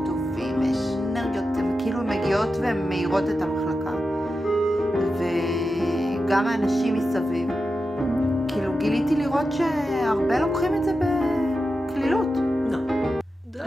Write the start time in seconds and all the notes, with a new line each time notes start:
Already playing: C2 C3 C4 D#4 G#4
0.39 C4 D#4 G4
0.56 C4
0.73 C4 D#4 G4
1.21 C4 D#4 F4
1.55 C4 D#4 G#4
2.07 C4 D#4 G#4
2.23 D#2 D#3 A#3 G4
2.58 D4
3.09 A#3 D#4 A#4
3.25 D#4
3.43 A#3 D#4 A#4
3.92 A#3 D#4 G4
4.26 A#3 D#4 G4
4.44 G#4
4.78 A#3 D#4 G4
4.93 F1 F2 G#3 C4 F4 G4
5.26 F4
5.79 G#3 C4 F4
5.95 C4
6.14 G#3 C4 G4
6.62 G#3 C4 F4
6.96 G#3 C4 F4
7.48 G#3 C4 F4
7.97 C2 C3 C4 D4 D#4
8.07 A#3
8.16 C4
8.50 C4 D4 D#4
8.67 D4
8.84 D#3 C4 D4
9.32 C4 D4 D#4
9.66 C4 D4 D#4
9.87 G4
10.19 C4 D4 D#4
10.33 C2 C3 C4 D#4 F4 G#4
10.69 D#4
11.02 D4
11.20 C4 D#4 G#4
11.37 C4
11.54 C4 D#4 G4
12.02 C4 D#4 A#4
12.35 C4 D#4 G4
12.88 C4 D#4 G#4
13.02 D#2 D#3 A#3 G4